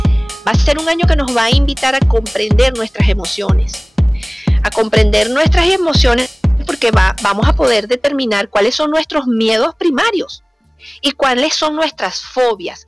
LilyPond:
\new DrumStaff \with { instrumentName = "Drums" } \drummode { \time 4/4 \tempo 4 = 122 bd8 hho8 bd8 hho8 bd8 hho8 bd8 hho8 | bd8 hho8 bd8 hho8 bd8 hho8 bd8 hho8 | bd8 hho8 bd8 hho8 bd8 hho8 bd8 hho8 | bd8 hho8 bd8 hho16 hho16 bd8 hho8 bd8 hho8 |
r4 r4 r4 r4 | r4 r4 r4 r4 | }